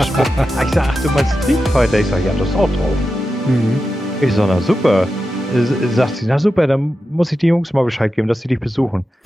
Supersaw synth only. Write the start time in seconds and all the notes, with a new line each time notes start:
Already playing: G3 C4 E4 C5 E5
0.14 G3 C4 E4 C5 E5
0.61 G3 C4 E4 C5 E5
0.96 G3 C4 E4 C5 G5
1.07 G3 C4 E4 C5 D5
1.31 G3 C4 E4 C5 G5
1.65 G3 D4 D5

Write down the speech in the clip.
spuckt. Ah, Ich sag, ach, du meinst Street Fighter? Ich sag, ja, das ist auch drauf. Mhm. Ich so, na super. Sagt sie, na super, dann muss ich die Jungs mal Bescheid geben, dass sie dich besuchen.